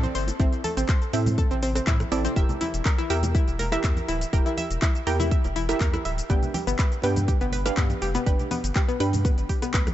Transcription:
Already playing: C4 E4 A4 D5
0.03 C4, closed hi-hat, high bongo, high conga, shaker
0.15 G1 C5, open hi-hat
0.28 closed hi-hat, high bongo, shaker
0.40 A1 C4 E4 A4 E5, kick, closed hi-hat, shaker
0.53 closed hi-hat, shaker
0.64 A4, open hi-hat, high bongo, high conga
0.77 A1 C4, closed hi-hat, shaker
0.89 C5, kick, clap, closed hi-hat, high bongo, shaker
1.02 closed hi-hat, shaker
1.13 A2 C4 E4 A4 E5, open hi-hat, high bongo
1.26 open hi-hat, high conga, low conga, shaker
1.38 A4, kick, closed hi-hat, high bongo, shaker
1.51 A1 C4, closed hi-hat, shaker
1.63 C4, open hi-hat
1.75 C4, cross-stick, closed hi-hat, high bongo, shaker
1.87 A2 E4, kick, clap, closed hi-hat, shaker
2.00 cross-stick, closed hi-hat, high bongo, high conga, shaker
2.12 A1 C4 E4 A4 D5, open hi-hat
2.24 C4, closed hi-hat, high bongo, shaker
2.36 E1 E4 G4 A#4 E5 G5, kick, closed hi-hat, high bongo, shaker
2.49 closed hi-hat, low conga, shaker
2.61 E4, open hi-hat, high bongo, high conga
2.74 E1, closed hi-hat, shaker
2.85 A#4, kick, clap, closed hi-hat, shaker
2.98 E4, closed hi-hat, high bongo, shaker
3.10 E2 E4 G4 A#4 E5 G5, open hi-hat
3.23 closed hi-hat, high bongo, high conga, low conga, shaker
3.35 E4, kick, closed hi-hat, shaker
3.48 E1, closed hi-hat, high bongo, shaker
3.59 A#4, open hi-hat, low conga
3.72 E4 G4 A#4 E5, cross-stick, closed hi-hat, high bongo, shaker
3.84 E2 E5, kick, clap, closed hi-hat, shaker
3.97 closed hi-hat, high conga, shaker
4.08 D1 E4, open hi-hat, high bongo
4.21 closed hi-hat, shaker
4.33 E1 E4 G4 A#4 G5, kick, closed hi-hat, high bongo, shaker
4.46 E4, closed hi-hat, shaker
4.57 E5, open hi-hat, high bongo, high conga
4.71 E1, closed hi-hat, shaker
4.82 E4, kick, clap, closed hi-hat, high bongo, shaker
4.95 closed hi-hat, shaker
5.07 E2 E4 G4 A#4 G5, open hi-hat
5.19 E4, open hi-hat, high bongo, high conga, low conga, shaker
5.31 E5, kick, closed hi-hat, shaker
5.44 E1, closed hi-hat, high bongo, shaker
5.56 E4, open hi-hat
5.69 E4 G4 A#4 E5, cross-stick, closed hi-hat, high bongo, shaker
5.80 E2 A#4, kick, clap, closed hi-hat, shaker
5.93 E4, cross-stick, closed hi-hat, high bongo, high conga, shaker
6.05 D1 E5, open hi-hat
6.18 closed hi-hat, shaker
6.29 G1 B3 D4 G4 B4 G5, kick, closed hi-hat, high bongo, shaker
6.42 closed hi-hat, low conga, shaker
6.54 G4, open hi-hat, high bongo, high conga
6.67 G1 B3, closed hi-hat, shaker
6.79 B4, kick, clap, closed hi-hat, high bongo, shaker
6.92 closed hi-hat, shaker
7.02 G2 B3 D4 G4 B4 G5, open hi-hat, high bongo
7.16 closed hi-hat, high conga, low conga, shaker
7.28 G4, kick, closed hi-hat, shaker
7.41 G1 B3, closed hi-hat, high bongo, shaker
7.52 B4, open hi-hat, low conga
7.66 D4 G4 B4 F5, cross-stick, closed hi-hat, high bongo, shaker
7.77 G2 B3, kick, clap, closed hi-hat, shaker
7.90 closed hi-hat, high bongo, high conga, shaker
8.02 F1 G4, open hi-hat
8.14 B3, closed hi-hat, high bongo, shaker
8.26 G1 D4 G4 B4 G5, kick, closed hi-hat, shaker
8.39 closed hi-hat, low conga, shaker
8.51 B3, open hi-hat, high bongo, high conga
8.64 G1, closed hi-hat, shaker
8.76 G4, kick, clap, closed hi-hat, high bongo, shaker
8.89 B3, closed hi-hat, shaker
9.00 G2 D4 G4 B4 G5, open hi-hat, high bongo
9.13 open hi-hat, high conga, low conga, shaker
9.25 B3, kick, closed hi-hat, high bongo, shaker
9.38 G1, closed hi-hat, shaker
9.49 G4, kick, open hi-hat
9.62 B3, cross-stick, closed hi-hat, high bongo, shaker
9.74 D2 B4, kick, clap, closed hi-hat, shaker
9.87 cross-stick, closed hi-hat, high bongo, high conga, shaker

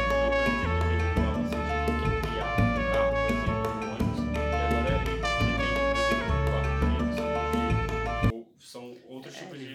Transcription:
Already playing: A1 C#5
0.10 C#4, high bongo, high conga
0.29 C#5, high bongo, high conga
0.46 E4, high bongo, high conga, claves
0.63 E2 A4 C#5
0.81 high bongo, high conga
0.99 G4, high bongo, high conga, claves
1.16 D2 E4, high bongo, low bongo, high conga
1.34 D5, high bongo, high conga
1.52 A4, high bongo, high conga, claves
1.69 F4, high bongo, high conga
1.88 high bongo, high conga
2.05 A1 A4, high conga, low conga, claves
2.23 A4, high bongo, high conga, low conga
2.41 F4 D5, high bongo, high conga
2.58 A1, high bongo, low bongo, high conga, claves
2.76 C#5, high bongo, high conga
2.93 C#4, high bongo, high conga
3.12 C#5, high bongo, high conga
3.28 E4, high bongo, high conga, claves
3.46 A2 A4 C#5
3.65 high bongo, high conga
3.82 G4, high bongo, high conga, claves
3.99 D2 E4, high bongo, low bongo, high conga
4.17 D5, high bongo, high conga
4.34 A4, high bongo, claves
4.52 F4, high bongo, high conga
4.71 high bongo, high conga
4.87 A1 A4, high conga, low conga, claves
5.06 A4, high bongo, high conga
5.23 F4 D5, high bongo, high conga
5.40 A1, high bongo, low bongo, high conga, claves
5.57 C#5, high bongo, high conga
5.75 C#4, high bongo, high conga
5.94 C#5, high bongo, high conga
6.11 E4, high bongo, high conga, claves
6.21 A#4
6.28 C#2 A4 C#5
6.47 high bongo, high conga
6.64 G4, high bongo, high conga, claves
6.81 D2 E4, high bongo, low bongo, high conga
6.99 D5, high bongo, high conga
7.17 A4, high bongo, high conga, claves
7.35 F4, high bongo, high conga
7.53 high bongo, high conga
7.70 A1 A4, high conga, low conga, claves
7.88 A4, high bongo, high conga
8.06 F4 D5, high bongo, high conga
8.23 A1, high bongo, low bongo, high conga, claves

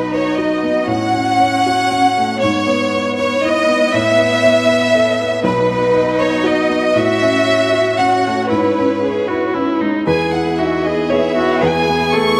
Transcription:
Already playing: B1 B3 D#4 F#4 B4 D#5
0.11 B4 C#5
0.36 F#4 D#5
0.63 B3
0.87 A2 C#4 C#5 F#5
1.14 C#4
1.40 C#5
1.66 F#4
1.91 C#4
2.18 A3
2.40 G#2 B3 E4 C#5
2.67 B3
2.93 C#5
3.18 B4 C#5
3.41 E4 D#5
3.69 B3
3.91 A2 E5
4.19 B3
4.43 C#5
4.69 B4
4.95 A4
5.21 B3
5.44 B1 D#4 F#4 B4 D#5
5.70 B3
5.94 D#5
6.19 B4 C#5
6.44 F#4 D#5
6.69 B3
6.95 A2 C#4 F#4 C#5 E5
7.22 C#4
7.47 C#5
7.73 F#4
7.98 C#4 F#4 F#5
8.27 A3
8.49 G#2 E4 B4
8.79 C#4
9.02 G#4 C#5
9.28 E4 F#4
9.54 C#4 E4
9.81 G#3 D#4
10.06 E2 B3 E4 G#4 B4 G#5
10.31 E4 F#5
10.56 D#4 F#4 E5
10.83 E4 G#4 D#5
11.08 B3 G#4 C#5 E5
11.36 E4 F#4
11.61 E2 G#4 B4 G#5
11.89 B3
12.12 A3 A4 C#6

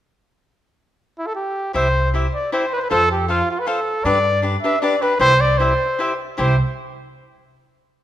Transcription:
1.19 E4
1.27 A4
1.35 G4
1.74 C2 E4 G4 C5 E5
2.14 E4 G4 C5 E5
2.34 D5
2.52 E4 G4 C5 E5
2.73 B4 C5
2.81 B4
2.90 F2 F4 A4 C5 F5
3.11 G4
3.28 F4 A4 C5 F5
3.50 F4
3.59 B4
3.67 F4 A4 C5 F5
4.04 G2 D4 G4 B4 D5
4.42 D4 G4 B4 D5
4.63 D4 G4 B4 D5 E5
4.81 D4 G4 B4 D5
5.01 D4 G4 B4 D5
5.19 C2 E4 G4 C5 E5
5.41 D5
5.58 E4 G4 C5 E5
5.99 E4 G4 C5 E5
6.37 C2 E4 G4 C5 E5

